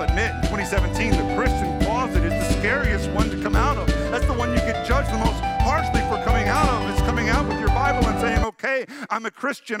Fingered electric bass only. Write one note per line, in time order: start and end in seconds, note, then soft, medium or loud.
0.09 0.62 E1 medium
0.77 1.31 G1 medium
1.46 2.00 D2 medium
2.15 2.69 G1 medium
2.84 3.38 D2 medium
3.53 4.07 A1 medium
4.22 4.76 E1 medium
4.91 5.44 A1 medium
5.60 6.14 E1 medium
6.29 6.83 G1 medium
6.98 7.52 D2 medium
7.67 8.21 G1 medium
8.36 8.44 D2 medium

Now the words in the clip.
admit in 2017, the Christian closet is the scariest one to come out of. That's the one you get judged the most harshly for coming out of, is coming out with your Bible and saying, okay, I'm a Christian.